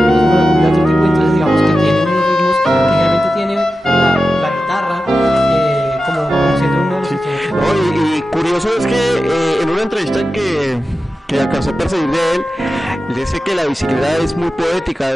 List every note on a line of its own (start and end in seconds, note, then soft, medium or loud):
0.00 0.26 D2 loud
0.00 0.27 A#3 medium
0.00 0.87 F4 medium
0.00 0.21 A#4 medium
0.00 0.10 F5 loud
0.09 0.70 F#5 loud
0.25 1.45 D#2 loud
0.25 0.85 F#3 medium
0.25 0.54 A#4 medium
0.55 0.85 G#4 medium
0.71 0.87 C#5 loud
0.85 1.44 F#3 medium
0.85 1.45 F#4 medium
0.85 1.44 A#4 medium
0.85 1.15 D#5 medium
1.45 1.96 G#1 loud
1.45 1.67 D#3 medium
1.45 1.67 C4 loud
1.45 1.67 G#4 medium
1.45 1.77 D#5 loud
1.76 2.05 C#5 loud
2.06 2.67 C5 loud
2.65 3.16 G1 medium
2.65 2.87 C3 medium
2.65 2.87 C4 medium
2.65 2.86 A#4 medium
2.65 3.55 E5 loud
3.56 3.69 E5 loud
3.85 4.36 F1 loud
3.85 4.07 C3 medium
3.85 4.08 C4 medium
3.85 4.07 G#4 medium
3.85 4.17 F5 loud
4.16 4.48 C#5 loud
4.46 5.07 C5 loud
5.07 5.58 C2 medium
5.07 5.29 C3 medium
5.07 5.29 A#3 medium
5.07 5.28 G4 medium
5.07 5.97 E5 loud
5.99 6.16 F5 loud
6.15 6.30 E5 loud
6.28 6.80 C#2 loud
6.28 6.51 F3 medium
6.28 6.50 G#3 medium
6.28 6.50 F4 medium
6.28 6.59 C#5 loud
6.60 6.91 A#4 loud
6.90 7.54 G#4 medium
7.51 8.03 G#1 medium
7.51 7.73 F3 medium
7.51 7.73 G#3 medium
7.51 7.73 F4 medium
7.51 7.85 C5 loud
7.83 8.17 A#4 medium
8.15 8.48 G#4 medium
8.46 8.77 F4 medium
8.77 9.31 C2 medium
8.77 9.00 G3 medium
8.77 9.00 C4 medium
8.77 9.00 E4 medium
8.77 10.98 G4 loud
10.06 10.59 G1 medium
10.06 10.28 G3 medium
10.06 10.28 C4 medium
10.06 10.28 E4 medium
11.33 11.85 F1 medium
11.33 11.55 G#3 medium
11.33 11.55 C4 medium
11.33 11.55 F4 medium
11.33 11.68 G#4 medium
11.66 11.83 A#4 medium
11.81 11.96 C#5 medium
11.97 12.57 C5 medium
12.58 13.09 G1 medium
12.58 12.80 A#3 medium
12.58 12.80 C4 medium
12.58 12.80 E4 medium
12.58 12.88 A#4 medium
12.89 13.22 A#4 medium
13.20 13.65 C5 medium
13.65 13.72 A#4 medium
13.80 14.32 G#1 medium
13.80 14.03 G#3 medium
13.80 14.03 C4 medium
13.80 14.02 F4 medium
13.80 13.98 G#4 medium
13.96 14.10 F4 medium
14.11 14.45 G4 medium
14.43 14.72 G#4 medium
14.73 14.87 A#4 medium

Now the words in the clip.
conoce uno la cumbia de otro tipo, y entonces digamos que tiene unos ritmos que generalmente tiene la, la guitarra eh, como, como siendo uno de los instrumentos. No, y, y curioso es que eh, en una entrevista que, que alcancé a percibir de él, él dice que la bicicleta es muy poética,